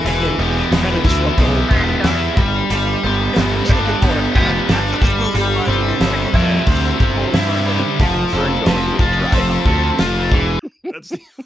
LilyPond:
<<
  \new Staff \with { instrumentName = "Distorted electric guitar" } { \time 4/4 \key f \lydian \tempo 4 = 91 e8 g'8 b8 e'8 g'8 b8 e'8 g8 | g8 g'8 b8 d'8 g'8 b8 d'8 g8 | g8 g'8 c'8 e'8 g'8 c'8 e'8 g'8 | f8 a'8 c'8 f'8 a'8 c'8 f'8 e8 | }
  \new Staff \with { instrumentName = "Overdriven electric guitar" } { \time 4/4 \key f \lydian e8 b8 e8 e'8 b8 g'8 e'8 g8 | g8 b8 g8 d'8 b8 g'8 d'8 g8 | g8 c'8 g8 e'8 c'8 g'8 e'8 g8 | f8 c'8 f8 f'8 c'8 a'8 f'8 e8 | }
  \new Staff \with { instrumentName = "Picked electric bass" } { \clef bass \time 4/4 \key f \lydian e,,8 e,,8 e,,8 d,8 b,,8 e,,8 e,8 g,,8 | g,,8 g,,8 g,,8 g,,8 g,,8 f,,8 g,,8 g,,8 | g,,8 g,,8 g,,8 f,8 d,8 g,,8 g,4 | f,,8 f,,8 f,,8 f,,8 f,,8 d,8 f,,8 e,,8 | }
  \new DrumStaff \with { instrumentName = "Drums" } \drummode { \time 4/4 hho4 <hho sn>8 bd8 <hho bd>8 bd8 <hho sn>8 bd8 | hho4 <hho sn>8 bd8 <hho bd>8 bd8 <hho sn>8 bd8 | hho4 <hho sn>8 bd8 <hho bd>8 bd8 <hho sn>4 | <hho bd>4 <hho sn>8 bd8 <hho bd>8 bd8 <hho sn>8 bd8 | }
>>